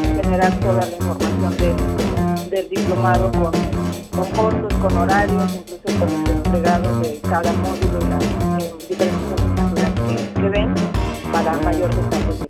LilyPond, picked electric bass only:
\new Staff \with { instrumentName = "Picked electric bass" } { \clef bass \time 4/4 \key fis \major \tempo 4 = 154 dis8 fis16 r16 fis16 r16 ais,8 r8 fis,16 r16 dis,16 fis,16 fis,16 r16 | eis,8 eis,8 b,,8 eis8 r4 r16 eis,16 ais,8~ | ais,8 eis16 r16 eis16 r16 eis,8 r8 eis,16 r16 b,,16 eis,16 eis,16 r16 | fis,8 fis,8 dis,8 fis8 r4 r16 fis,16 dis8~ |
dis8 fis16 r16 fis16 r16 ais,8 r8 fis,16 r16 dis,16 fis,16 cis,16 r16 | eis,8 eis,8 b,,8 eis8 r4 r16 eis,16 cis,8 | fis,8 fis16 r16 fis16 r16 ais,8 r8 fis,16 r16 eis,16 fis,16 eis,16 r16 | dis,8 r16 dis,8. dis8. ais,,8. dis,8 r16 dis,16 | }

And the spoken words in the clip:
generar toda la información del, diplomado con, costos con horarios incluso con el desplegado de cada módulo y las eh, diferentes asignaturas que, que ven para mayor detalle de